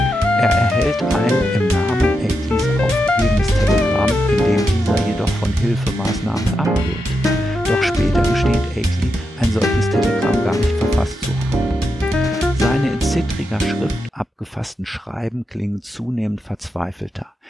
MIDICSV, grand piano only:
0, 0, Header, 1, 2, 480
1, 0, Start_track
1, 0, Tempo, 297324
1, 1314, Time_signature, 4, 2, 24, 8
1, 22744, End_track
2, 0, Start_track
2, 0, Title_t, "Grand piano"
2, 0, Program_c, 0, 0
2, 0, Note_on_c, 0, 56, 67
2, 0, Note_on_c, 0, 58, 56
2, 0, Note_on_c, 0, 60, 59
2, 0, Note_on_c, 0, 62, 53
2, 0, Note_on_c, 0, 65, 68
2, 729, Note_off_c, 0, 56, 0
2, 731, Note_off_c, 0, 58, 0
2, 732, Note_off_c, 0, 60, 0
2, 735, Note_off_c, 0, 62, 0
2, 737, Note_off_c, 0, 65, 0
2, 1618, Note_on_c, 0, 57, 71
2, 1619, Note_on_c, 0, 53, 74
2, 1625, Note_on_c, 0, 62, 68
2, 1626, Note_on_c, 0, 60, 67
2, 1631, Note_on_c, 0, 65, 73
2, 2064, Note_off_c, 0, 53, 0
2, 2064, Note_off_c, 0, 57, 0
2, 2067, Note_off_c, 0, 60, 0
2, 2067, Note_off_c, 0, 62, 0
2, 2070, Note_off_c, 0, 65, 0
2, 2098, Note_on_c, 0, 53, 71
2, 2105, Note_on_c, 0, 56, 58
2, 2109, Note_on_c, 0, 59, 61
2, 2112, Note_on_c, 0, 67, 77
2, 2113, Note_on_c, 0, 62, 62
2, 2259, Note_off_c, 0, 53, 0
2, 2262, Note_off_c, 0, 56, 0
2, 2264, Note_off_c, 0, 59, 0
2, 2265, Note_off_c, 0, 67, 0
2, 2266, Note_off_c, 0, 62, 0
2, 3232, Note_on_c, 0, 51, 59
2, 3240, Note_on_c, 0, 58, 56
2, 3241, Note_on_c, 0, 62, 55
2, 3242, Note_on_c, 0, 60, 54
2, 3247, Note_on_c, 0, 67, 70
2, 4560, Note_off_c, 0, 51, 0
2, 4564, Note_off_c, 0, 58, 0
2, 4564, Note_off_c, 0, 62, 0
2, 4565, Note_off_c, 0, 60, 0
2, 4567, Note_off_c, 0, 67, 0
2, 5935, Note_on_c, 0, 53, 70
2, 5943, Note_on_c, 0, 60, 63
2, 5944, Note_on_c, 0, 57, 60
2, 5948, Note_on_c, 0, 63, 66
2, 5950, Note_on_c, 0, 67, 72
2, 6556, Note_off_c, 0, 53, 0
2, 6561, Note_off_c, 0, 57, 0
2, 6561, Note_off_c, 0, 60, 0
2, 6563, Note_off_c, 0, 63, 0
2, 6564, Note_off_c, 0, 67, 0
2, 7085, Note_on_c, 0, 53, 70
2, 7086, Note_on_c, 0, 60, 64
2, 7090, Note_on_c, 0, 58, 58
2, 7094, Note_on_c, 0, 68, 82
2, 7095, Note_on_c, 0, 62, 67
2, 7343, Note_off_c, 0, 53, 0
2, 7343, Note_off_c, 0, 60, 0
2, 7346, Note_off_c, 0, 58, 0
2, 7347, Note_off_c, 0, 68, 0
2, 7348, Note_off_c, 0, 62, 0
2, 7864, Note_on_c, 0, 53, 68
2, 7867, Note_on_c, 0, 56, 70
2, 7870, Note_on_c, 0, 59, 67
2, 7872, Note_on_c, 0, 65, 81
2, 7874, Note_on_c, 0, 62, 67
2, 8481, Note_off_c, 0, 53, 0
2, 8482, Note_off_c, 0, 56, 0
2, 8484, Note_off_c, 0, 59, 0
2, 8485, Note_off_c, 0, 65, 0
2, 8486, Note_off_c, 0, 62, 0
2, 10744, Note_on_c, 0, 53, 83
2, 10744, Note_on_c, 0, 58, 75
2, 10751, Note_on_c, 0, 60, 71
2, 10751, Note_on_c, 0, 68, 87
2, 10753, Note_on_c, 0, 62, 70
2, 10899, Note_off_c, 0, 53, 0
2, 10899, Note_off_c, 0, 58, 0
2, 10903, Note_off_c, 0, 60, 0
2, 10903, Note_off_c, 0, 62, 0
2, 10903, Note_off_c, 0, 68, 0
2, 13137, Note_on_c, 0, 56, 57
2, 13142, Note_on_c, 0, 58, 55
2, 13146, Note_on_c, 0, 60, 53
2, 13149, Note_on_c, 0, 62, 56
2, 13156, Note_on_c, 0, 65, 69
2, 13297, Note_off_c, 0, 56, 0
2, 13299, Note_off_c, 0, 58, 0
2, 13301, Note_off_c, 0, 60, 0
2, 13303, Note_off_c, 0, 62, 0
2, 13306, Note_off_c, 0, 65, 0
2, 13618, Note_on_c, 0, 56, 64
2, 13621, Note_on_c, 0, 58, 58
2, 13624, Note_on_c, 0, 60, 60
2, 13627, Note_on_c, 0, 62, 56
2, 13630, Note_on_c, 0, 68, 76
2, 13777, Note_off_c, 0, 56, 0
2, 13779, Note_off_c, 0, 58, 0
2, 13781, Note_off_c, 0, 60, 0
2, 13782, Note_off_c, 0, 62, 0
2, 13784, Note_off_c, 0, 68, 0
2, 16030, Note_on_c, 0, 58, 74
2, 16033, Note_on_c, 0, 55, 77
2, 16034, Note_on_c, 0, 61, 72
2, 16038, Note_on_c, 0, 63, 69
2, 16039, Note_on_c, 0, 65, 89
2, 16470, Note_off_c, 0, 58, 0
2, 16472, Note_off_c, 0, 55, 0
2, 16472, Note_off_c, 0, 61, 0
2, 16474, Note_off_c, 0, 63, 0
2, 16475, Note_off_c, 0, 65, 0
2, 16500, Note_on_c, 0, 56, 73
2, 16506, Note_on_c, 0, 58, 72
2, 16510, Note_on_c, 0, 60, 67
2, 16510, Note_on_c, 0, 67, 80
2, 16512, Note_on_c, 0, 62, 64
2, 17122, Note_off_c, 0, 56, 0
2, 17125, Note_off_c, 0, 58, 0
2, 17127, Note_off_c, 0, 60, 0
2, 17127, Note_off_c, 0, 67, 0
2, 17128, Note_off_c, 0, 62, 0
2, 17458, Note_on_c, 0, 56, 68
2, 17462, Note_on_c, 0, 58, 67
2, 17468, Note_on_c, 0, 65, 70
2, 17469, Note_on_c, 0, 60, 61
2, 17470, Note_on_c, 0, 62, 63
2, 17619, Note_off_c, 0, 56, 0
2, 17622, Note_off_c, 0, 58, 0
2, 17625, Note_off_c, 0, 60, 0
2, 17625, Note_off_c, 0, 65, 0
2, 17626, Note_off_c, 0, 62, 0
2, 18595, Note_on_c, 0, 55, 65
2, 18598, Note_on_c, 0, 58, 62
2, 18602, Note_on_c, 0, 63, 58
2, 18603, Note_on_c, 0, 61, 67
2, 18609, Note_on_c, 0, 65, 72
2, 19926, Note_off_c, 0, 55, 0
2, 19927, Note_off_c, 0, 58, 0
2, 19929, Note_off_c, 0, 63, 0
2, 19930, Note_off_c, 0, 61, 0
2, 19933, Note_off_c, 0, 65, 0
2, 21002, Note_on_c, 0, 55, 58
2, 21010, Note_on_c, 0, 58, 53
2, 21010, Note_on_c, 0, 61, 50
2, 21011, Note_on_c, 0, 63, 53
2, 21017, Note_on_c, 0, 65, 64
2, 21267, Note_off_c, 0, 55, 0
2, 21270, Note_off_c, 0, 58, 0
2, 21271, Note_off_c, 0, 61, 0
2, 21271, Note_off_c, 0, 63, 0
2, 21274, Note_off_c, 0, 65, 0
2, 21956, Note_on_c, 0, 55, 53
2, 21963, Note_on_c, 0, 58, 47
2, 21966, Note_on_c, 0, 63, 51
2, 21970, Note_on_c, 0, 61, 47
2, 21973, Note_on_c, 0, 65, 59
2, 22438, Note_off_c, 0, 55, 0
2, 22441, Note_off_c, 0, 58, 0
2, 22443, Note_off_c, 0, 63, 0
2, 22445, Note_off_c, 0, 61, 0
2, 22446, Note_off_c, 0, 65, 0
2, 22744, End_track
0, 0, End_of_file